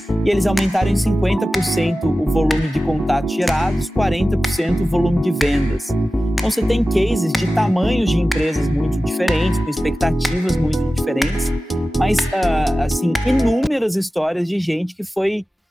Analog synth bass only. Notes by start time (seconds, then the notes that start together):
0.09 A1
0.33 A1
0.82 A1
1.54 G#1
2.02 F#1
2.27 F#1
2.75 F#1
3.48 F#1
3.96 F#1
4.20 F#1
4.69 F#1
5.41 F#1
5.89 A1
6.14 A1
6.62 A1
7.35 A1
7.83 A1
8.07 A1
8.56 A1
9.28 A1
9.77 E1
10.01 E1
10.49 E1
11.22 E1
11.70 E1
11.94 E1
12.43 E1
13.15 G#1
13.63 A1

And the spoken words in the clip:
e eles aumentaram em 50% o volume de contatos gerados, 40% o volume de vendas. Então, você tem cases de tamanhos de empresas muito diferentes, com expectativas muito diferentes, mas, uh, assim, inúmeras histórias de gente que foi